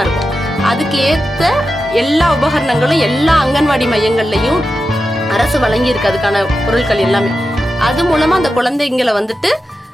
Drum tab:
T2 |----------o-----|----------------|----------o-----|----------o-----|
FT |o--o--o-o--o-o--|o--o--o-o--o-o--|o--o--o-o--o-o--|o--o--o-o--o-o--|
BD |o-------o-------|o-------o-------|o-------o-------|o-------o-------|